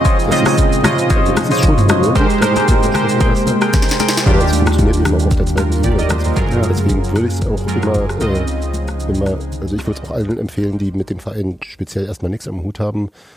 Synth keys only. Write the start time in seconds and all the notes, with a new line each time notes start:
Already playing: C#3 C4 F4 D#5
0.31 C#3 C4 F4 D#5
0.84 C3 C#3 F4 D#5
2.15 G#3 G4 A#4 C5
2.41 G#3 G4 A#4 C5
2.94 G#3 G4 A#4 C5
4.26 D#3 D4 F4 G4
5.58 F4 A#4
5.84 G4 D5
5.98 A#4 D#5
6.10 G4 C5
6.25 F4 A#4
6.36 F#3 F4 G#4 A#4
7.67 F#3 F4 G#4 A#4
8.20 C#3 C4 F4 D#5
9.78 C#3 C4 F4 D5
9.86 D#5
10.57 G#3 G4 A#4 C5
11.89 G#3 G4 A#4 C5 A#5
12.16 G5
12.30 G4 C5
12.42 A#4 D#5
12.56 D5 G5